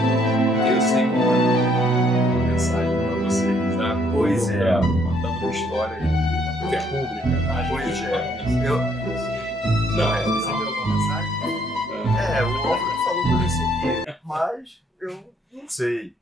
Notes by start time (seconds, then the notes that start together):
Already playing: A2 A3 C4 E4 E5 A5
0.26 G5
0.55 C3 F#5
0.85 E5
1.14 B2 F#3 B3 D#4 B4 A5
1.56 G5
1.74 F#3 B3 D#4 B4 F#5
2.15 D#5
2.34 E2 G3 B3 E4 B4 E5
2.97 A2
3.27 G2
3.58 F#2
3.88 E2
4.19 A2
4.51 G2
4.67 F#2
4.81 E1 E2 B5
5.14 A5
5.42 G3 E4 G4 B4
5.74 G5
6.03 D#2 F#5
6.63 F#3 F#4 A4 B4 G5
6.95 F#5
7.23 E1 E2 E5
7.54 G5
7.83 G3 E4 G4 B4 F#5
8.44 B1 B2 E5
9.04 G3 E4 G4 B4 E5
9.64 A1 A2 E6
9.96 D6
10.25 A3 E4 C5
10.56 C6
10.85 G#1 G#2 B5
11.45 B3 E4 D5 C6
11.75 B5
12.05 A1 A2 A5
12.36 C6
12.65 C4 E4 A4 C5 B5
13.25 E1 E2 A5
13.84 C4 E4 A4 C5 A5